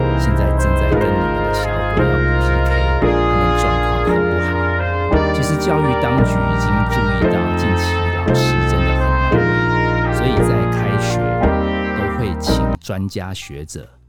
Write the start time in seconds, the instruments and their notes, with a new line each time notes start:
Already playing: upright bass C2, upright piano C3 E3 A#3 G#4 C5, horn section D#4 E4 A#4
0.58 horn section C5
0.91 upright bass G#1, upright piano G#2 G#3 D#4 F4 B4, horn section D#4 F4 A#4
1.01 upright piano C5
1.63 horn section G#4
1.96 upright bass C2, upright piano G#3 D#4 F4 C5, horn section D#4 F4 A#4
2.69 horn section A#4
3.01 upright bass A#1, upright piano A#2 G#3 D4 F4 A#4, horn section D4 F4 G#4
4.06 upright bass F2, upright piano G#3 D4 F4 G#4, horn section D4 F4 A#4
4.79 horn section C5
5.11 upright bass D#2, upright piano D#3 G3 D4 D#4 A#4, horn section G4 A#4 D5
5.83 horn section D5
6.16 upright bass A#1, upright piano D#3 G3 D4 A#4, horn section D4 G4 A#4
6.89 horn section A#4
7.21 upright bass F2, upright piano A3 D#4 F4 C5, horn section D#4
7.25 horn section C4 A4
8.26 upright bass C2, upright piano A3 D#4 F4 C5
8.31 horn section C4 D#4 A4
9.00 horn section C5
9.31 upright bass A#1, upright piano A#2 G#3 D#4 F4 A#4, horn section F4
9.35 horn section D#4 A#4
10.06 horn section G4
10.36 upright bass A#1, upright piano A#2 G#3 D4 F4 A#4
10.40 horn section D4 F4 G#4
10.77 horn section G4
11.10 horn section F4
11.41 upright bass D#2, upright piano D#3 G3 C4 D#4 A#4
11.45 horn section A#3 C4 G4
12.46 upright bass A#1, upright piano G3 C4 D#4 A#4
12.50 horn section G3 C4 D#4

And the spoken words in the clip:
现在正在跟你们的小鬼要 PK，他们状况很不好。其实教育当局已经注意到近期老师真的很难为，所以在开学都会请专家学者